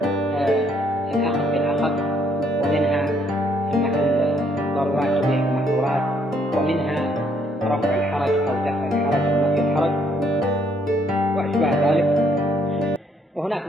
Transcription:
Already playing: G3 A#3
0.03 G2 D4
0.47 A4
0.69 G3
1.13 A#3
1.34 D3 D4
1.78 A#3
1.98 G3
2.42 D4
2.63 G2 D4
3.07 A4
3.29 G3
3.73 A#3
3.93 D3 D4
4.38 A#3
4.57 G3
5.02 D4
5.22 C3 D#4
5.66 A4
5.87 G3
6.32 C4
6.52 G2 D#4
6.97 C4
7.16 A#2
7.61 A2
7.82 G2 D4
8.27 A4
8.47 G3
8.91 A#3
9.11 D3 D4
9.57 A#3
9.77 G3
10.22 D4
10.42 G2 D4
10.87 A4
11.08 G3
11.53 A#3
11.72 D3 D4
12.16 A#3
12.37 G3
12.81 D4

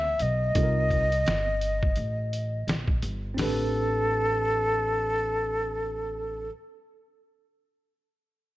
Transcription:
Already playing: D2 E5
0.19 B1 D#5, closed hi-hat
0.55 C2 C4 D#4 F4 A4, kick, closed hi-hat
0.63 A#4
0.90 kick, closed hi-hat
1.12 closed hi-hat
1.26 G1, snare, closed hi-hat
1.61 closed hi-hat
1.83 kick
1.96 A1, closed hi-hat
2.33 closed hi-hat
2.67 A#1, snare, closed hi-hat
2.88 kick
3.02 G1, closed hi-hat
3.34 A1 C4 D4, open hi-hat
3.39 G4 A4 B4, snare

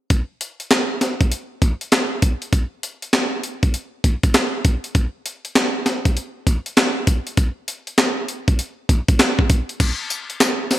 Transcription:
0.10 kick, closed hi-hat
0.41 closed hi-hat
0.60 closed hi-hat
0.71 snare, clap, closed hi-hat
1.01 snare, closed hi-hat
1.21 kick, closed hi-hat
1.32 closed hi-hat
1.62 kick, closed hi-hat
1.81 closed hi-hat
1.92 snare, clap, closed hi-hat
2.22 kick, closed hi-hat
2.42 closed hi-hat
2.53 kick, closed hi-hat
2.83 closed hi-hat
3.02 closed hi-hat
3.13 snare, clap, closed hi-hat
3.44 closed hi-hat
3.63 kick, closed hi-hat
3.74 closed hi-hat
4.04 kick, closed hi-hat
4.23 kick, closed hi-hat
4.34 snare, clap, closed hi-hat
4.65 kick, closed hi-hat
4.84 closed hi-hat
4.95 kick, closed hi-hat
5.26 closed hi-hat
5.45 closed hi-hat
5.55 snare, clap, closed hi-hat
5.86 snare, closed hi-hat
6.05 kick, closed hi-hat
6.17 closed hi-hat
6.47 kick, closed hi-hat
6.66 closed hi-hat
6.77 snare, clap, closed hi-hat
7.07 kick, closed hi-hat
7.27 closed hi-hat
7.37 kick, closed hi-hat
7.68 closed hi-hat
7.87 closed hi-hat
7.98 snare, clap, closed hi-hat
8.28 closed hi-hat
8.48 kick, closed hi-hat
8.59 closed hi-hat
8.89 kick, closed hi-hat
9.08 kick, closed hi-hat
9.19 snare, clap, closed hi-hat
9.39 kick
9.50 kick, closed hi-hat
9.69 closed hi-hat
9.80 kick, closed hi-hat, crash, tambourine
10.10 closed hi-hat, tambourine
10.30 closed hi-hat
10.40 snare, clap, closed hi-hat, tambourine
10.71 snare, open hi-hat, tambourine

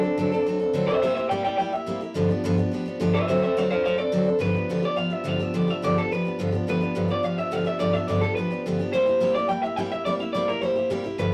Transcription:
Already playing: D4
0.02 C4 D4 A4
0.17 D3 F#3 C4 D4 A4
0.32 C4 D4 A4
0.46 F#3 C4 D4 A4
0.60 C4 D4 A4
0.73 D3 F#3 C4 D4 A4
0.87 C4 D4 A4 C5 E5
1.02 C3 G3 A#3 E4 G4 C5 E5
1.14 E4 G4 C5 E5
1.19 A#3
1.29 C3 G3 A#3 E4 G4 D5 G5
1.44 A#3 E4 G4 D5 G5
1.57 G3 A#3 E4 D5 G5
1.62 G4
1.72 A#3 E4 G4 E5
1.86 C3 G3 A#3 E4 G4
2.01 A#3 E4 G4
2.14 G2 D3 F3 B3 D4 G4
2.29 F3 B3 D4 G4
2.44 G2 D3 F3 B3 D4 G4
2.57 F3 B3 D4 G4
2.72 F3 B3 D4 G4
2.86 F3 B3 D4 G4
3.00 G2 D3 F3 B3 D4 G4
3.14 F3 B3 D4 G4 B4 E5
3.28 D3 F#3 C4 D4 A4 C5 E5
3.42 C4 D4 A4 C5 E5
3.57 D3 F#3 C4 D4 A4 C5 F5
3.70 C4 D4 A4 C5 F5
3.84 F#3 C4 D4 A4 C5 F5
3.98 C4 D4 A4 D5
4.12 D3 F#3 C4 D4 A4
4.26 C4 D4 A4
4.39 G2 D3 F3 B3 D4 G4 B4
4.54 F3 B3 D4 G4
4.69 G2 D3 F3 B3 D4 G4
4.82 F3 B3 D4 G4 D5
4.96 F3 B3 D4 G4 F5
5.10 F3 B3 D4 G4 E5
5.24 G2 D3 F3 B3 D4 G4
5.28 F5
5.39 F3 B3 D4 G4 E5
5.54 G2 D3 F3 B3 D4 G4 D5
5.68 F3 B3 D4 G4 E5
5.82 G2 D3 F3 B3 D4 G4 D5
5.97 F3 B3 D4 G4 A4
6.12 F3 B3 D4 G4 B4
6.25 F3 B3 D4 G4
6.39 G2 D3 F3 B3 D4 G4
6.52 F3 B3 D4 G4
6.67 G2 D3 F3 B3 D4 G4 B4
6.81 F3 B3 D4 G4
6.95 G2 D3 F3 B3 D4 G4
7.08 F3 B3 D4 G4 D5
7.23 F3 B3 D4 G4 F5
7.38 F3 B3 D4 G4 E5
7.51 G2 D3 F3 B3 D4 G4 F5
7.64 F3 B3 D4 G4 E5
7.79 G2 D3 F3 B3 D4 G4 D5
7.93 F3 B3 D4 G4 E5
8.07 G2 D3 F3 B3 D4 G4 D5
8.21 F3 B3 D4 G4 A4
8.35 F3 B3 D4 B4
8.40 G4
8.50 F3 B3 D4 G4
8.66 G2 D3 F3 B3 D4 G4
8.79 F3 B3 D4 G4
8.93 C3 G3 A#3 E4 G4 C5
9.06 A#3 E4 G4
9.20 C3 G3 A#3 E4 G4
9.35 A#3 E4 G4 D5
9.49 G3 A#3 E4 G4 G5
9.63 A#3 E4 G4 E5
9.76 C3 G3 A#3 E4 G4 G5
9.92 A#3 E4 G4 E5
10.05 C3 G3 A#3 E4 G4 D5
10.20 A#3 E4 G4 E5
10.33 C3 G3 A#3 E4 G4 D5
10.48 A#3 E4 G4 A#4
10.61 G3 A#3 E4 G4 C5
10.76 A#3 E4 G4
10.90 C3 G3 A#3 E4 G4
11.04 A#3 E4 G4
11.18 G2 D3 F3 B3 F4 G4 B4

